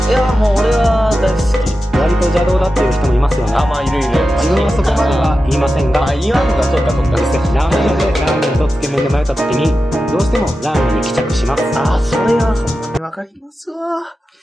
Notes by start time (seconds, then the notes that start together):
Already playing: G#1 G#3 D#4 F#4 A#4 C5
0.02 shaker
0.16 cross-stick, high conga, shaker
0.29 kick, shaker
0.44 shaker
0.56 G#3 D#4 F#4 A#4 D#5, shaker
0.71 high conga, shaker
0.84 kick, shaker
1.11 G#3 D#4 F#4 A#4 B4, high conga, shaker
1.20 C5
1.27 high conga, shaker
1.39 kick, shaker
1.54 cross-stick, shaker
1.66 high conga, low conga, shaker
1.81 shaker
1.93 G#1 G#3 D#4 F#4 A#4 C5, kick, low conga, shaker
2.09 shaker
2.22 shaker
2.37 cross-stick, high conga, shaker
2.49 kick, shaker
2.64 shaker
2.76 G#3 D#4 F#4 A#4 D#5, cross-stick, shaker
2.92 high conga, shaker
3.04 kick, shaker
3.31 cross-stick, high conga, shaker
3.47 F5 G#5, high conga, shaker
3.59 F#5 A#5, kick, shaker
3.74 G#5 C6, shaker
3.86 F#5 A#5, high conga, low conga, shaker
4.01 F5 G#5, shaker
4.13 C#2 C#3 C#4 D#4 E4 C5, kick, low conga, shaker
4.22 F4
4.29 shaker
4.42 shaker
4.57 cross-stick, high conga, shaker
4.69 kick, shaker
4.84 shaker
4.96 C#3 C#4 D#4 F4 D#5, shaker
5.12 high conga, shaker
5.24 kick, shaker
5.51 C#3 C#4 D#4 F4 C5, high conga, shaker
5.61 C#5
5.67 high conga, shaker
5.79 kick, shaker
5.95 cross-stick, shaker
6.07 high conga, low conga, shaker
6.22 shaker
6.34 C#2 C#3 C#4 D#4 F4 C#5, kick, low conga, shaker
6.49 shaker
6.62 shaker
6.77 cross-stick, high conga, shaker
6.89 kick, shaker
7.05 mid tom, high conga, shaker
7.16 C#3 C#4 D#4 F4 C5, cross-stick, shaker
7.32 high conga, shaker
7.45 kick, shaker
7.60 shaker
7.71 C#3 C#4 D#4 F4 G#4, cross-stick, high conga, shaker
7.88 high conga, shaker
8.00 kick, snare, shaker
8.15 snare, shaker
8.26 A#2 A#3 D#4 G#4 C5, snare, high conga, low conga, shaker
8.42 snare, shaker
8.54 kick, low conga, shaker
8.70 shaker
8.83 shaker
8.97 cross-stick, high conga, shaker
9.10 kick, shaker
9.25 shaker
9.37 A#2 A#3 D#4 G#4 D#5, shaker
9.52 high conga, shaker
9.65 kick, shaker
9.92 A#2 A#3 D#4 G#4 D#5, high conga, shaker
10.08 high conga, shaker
10.20 kick, shaker
10.35 cross-stick, shaker
10.47 high conga, low conga, shaker
10.62 shaker
10.74 A#2 A#3 D#4 G#4 C5, kick, low conga, shaker
10.89 shaker
11.03 shaker
11.17 cross-stick, high conga, shaker
11.30 kick, shaker
11.45 shaker
11.56 A#2 A#3 D#4 G#4 D#5, cross-stick, shaker
11.72 high conga, shaker
11.85 kick, shaker
12.12 A#2 A#3 D#4 G#4 A#4, cross-stick, high conga, shaker
12.28 high conga, shaker
12.40 kick, shaker
12.55 shaker
12.68 high conga, low conga, shaker
12.83 shaker
12.94 D#3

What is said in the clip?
いや、もう俺は大好き。割と邪道だっていう人もいますよね。あ、まあいるいる。まあ自分はそこまでは。言いませんが、まあ言わんのか、そうか、そうかうる。せえ。ラーメン屋で ラーメンとつけ麺で迷った時に、どうしてもラーメンに帰着します。あ、それはほんまにわかりますわ。